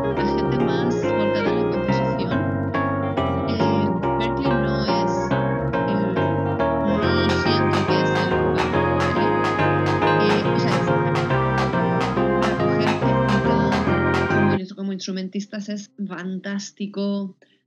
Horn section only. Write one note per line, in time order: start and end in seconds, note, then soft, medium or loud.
6.87 6.95 C4 medium
6.87 6.95 C5 medium
6.95 7.02 G#3 medium
6.95 7.02 G#4 medium
7.04 7.46 A#3 loud
7.04 7.45 D#4 medium
7.04 7.85 G4 medium
7.04 7.46 A#4 loud
7.45 7.88 G#3 medium
7.45 7.86 C4 medium
7.45 7.86 D#4 medium
7.45 7.88 G#4 loud
7.88 8.31 C4 loud
7.88 8.70 D#4 medium
7.88 8.70 F#4 medium
7.88 8.31 C5 loud
8.57 8.72 A#3 medium
8.57 8.72 A#4 loud
8.72 8.99 G#3 medium
8.72 9.00 C#4 medium
8.72 9.00 D#4 medium
8.72 8.99 G#4 loud
9.00 10.25 G#3 loud
9.00 10.26 C#4 medium
9.00 10.26 D#4 medium
9.00 10.25 G#4 loud
10.28 10.36 A#3 medium
10.28 10.36 A#4 medium
10.34 10.86 G#3 medium
10.34 11.18 C4 medium
10.34 10.87 C#4 medium
10.34 10.86 G#4 loud
10.86 11.30 A#3 medium
10.86 11.28 C#4 medium
10.86 11.28 F4 medium
10.86 11.30 A#4 loud
11.29 11.69 G3 medium
11.29 12.12 A#3 medium
11.29 12.12 E4 medium
11.29 11.69 G4 loud
11.72 11.98 G3 medium
11.72 11.98 G4 loud
11.99 12.15 G#3 medium
11.99 12.15 G#4 medium
12.15 12.58 C4 medium
12.15 12.98 F4 medium
12.15 12.83 G#4 medium
12.15 12.58 C5 loud
12.57 12.84 A#3 medium
12.57 12.84 A#4 medium
12.85 13.00 G#3 medium
12.85 13.00 G#4 medium
13.01 13.40 C4 loud
13.01 13.84 E4 medium
13.01 13.84 G4 medium
13.01 13.40 C5 loud
13.70 13.78 C4 medium
13.70 13.78 C5 loud
13.77 13.85 G#3 medium
13.77 13.85 G#4 medium
13.84 14.28 A#3 loud
13.84 14.30 D#4 medium
13.84 14.58 G4 medium
13.84 14.28 A#4 loud
14.28 14.58 G#3 medium
14.28 14.58 C4 medium
14.28 14.58 D#4 medium
14.28 14.58 G#4 medium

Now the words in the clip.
la gente más volcada en la composición. Eh, Berkeley no es el, no siento que es el lugar, ¿vale? Mm, eh, o sea, es para coger técnica como, como instrumentistas es fantástico